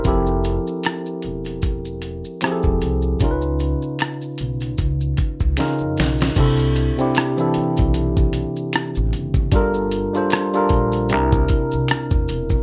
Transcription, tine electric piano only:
Already playing: A#4
0.04 F3 C4 E4 G4 A4
2.42 F3 C4 E4 G4 G#4
2.52 A4
3.21 C#3 C#4 D#4 F4 A#4
3.31 B4
5.57 C#3 C#4 D#4 F4 A#4
6.36 C3 C4 D4 E4 A4
6.97 C3 C4 D4 E4 G4
7.37 E3 C4 D4 E4 A4
9.52 G3 D4 F4 A4 A#4
10.13 G3 D4 F4 A4 C5
10.53 G3 D4 F4 A4 A#4
11.10 C3 C4 D4 E4 A#4

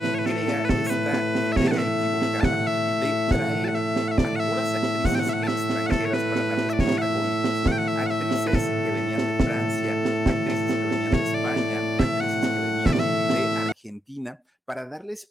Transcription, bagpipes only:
Already playing: A2 A3 B4
0.15 C#5
0.19 B4
0.26 A4
0.65 B4
0.69 A4
0.87 B4 C#5
1.52 E5
1.56 C#5
1.67 F#5 A5
1.78 E5
2.41 F#5 A5
2.67 E5
3.32 F#5
3.64 F#5 A5
3.75 E5
4.08 E5 F#5
4.18 D5
4.36 F#5
4.40 E5
5.05 F#5
5.15 G5
5.19 F#5
5.29 E5
5.33 F#5
5.43 A5
5.47 E5
5.87 F#5
5.91 A4
6.05 C#5
6.14 B4
6.70 D5 E5
6.80 C#5
6.98 F#5
7.02 E5
7.68 F#5 G5
7.78 F#5
7.88 E5
8.07 E5 F#5
8.47 B4
8.55 A4
11.13 C#5
11.34 D5
11.99 E5
12.21 F#5
12.86 E5
12.93 D5
12.99 E5
13.69 F#5

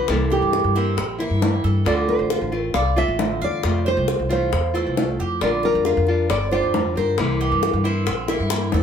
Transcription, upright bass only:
0.09 C2
0.42 G2
0.64 G2
0.97 A#1
1.30 G2
1.64 G2
1.85 D2
2.19 A1
2.41 A1
2.74 C2
3.08 A1
3.41 E2
3.64 F2
3.97 C2
4.19 C2
4.53 E2
4.87 C2
5.19 F2
5.41 A#1
5.75 F2
5.97 F2
6.30 G1
6.63 F2
6.96 G2
7.18 C2
7.52 G2
7.73 G2
8.07 A#1
8.40 G2
8.74 E2

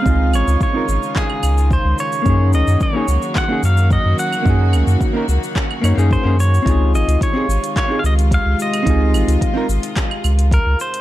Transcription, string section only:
Already playing: C#3 D#3 G#3 D#4 F4
2.26 F#3 A#3 F#4
6.66 C3 G#3 F4

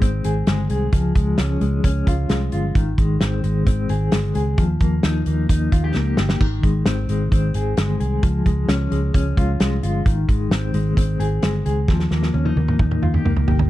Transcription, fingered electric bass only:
0.02 G#1
0.25 G#1
0.47 G1
0.70 C2
0.93 C#2
1.16 C#2
1.39 C#2
1.61 C#2
1.84 C#2
2.07 C#2
2.30 C2
2.53 G1
2.75 G#1
2.98 G#1
3.21 G#1
3.44 G#1
3.67 G#1
3.90 G#1
4.13 G1
4.35 C#2
4.58 D#2
4.81 D#2
5.04 D#2
5.26 D#2
5.49 D#2
5.72 D#2
5.95 C#2
6.18 G1
6.41 G#1
6.64 G#1
6.86 G#1
7.09 G#1
7.32 G#1
7.55 G#1
7.77 G1
8.00 C2
8.23 C#2
8.46 C#2
8.68 C#2
8.92 C#2
9.14 C#2
9.37 C#2
9.60 C2
9.83 G1
10.06 G#1
10.29 G#1
10.51 G#1
10.74 G#1
10.97 G#1
11.20 G#1
11.43 G1
11.66 C#2
11.88 D#2
12.11 D#2
12.34 D#2
12.56 D#2
12.79 D#2
13.02 D#2
13.25 C#2
13.48 G1

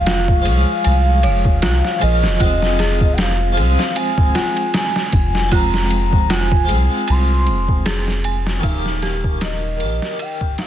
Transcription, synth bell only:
Already playing: F4
0.07 F4
0.84 G#5
1.23 C#5
1.62 F4
2.01 G#5
2.40 F4
2.80 G#4
3.96 G#5
4.35 F4
5.52 F4
6.30 F4
7.08 G#5
7.86 G#4
8.25 G#5
8.64 D#4
9.03 G4
10.19 D#5
10.58 D#4

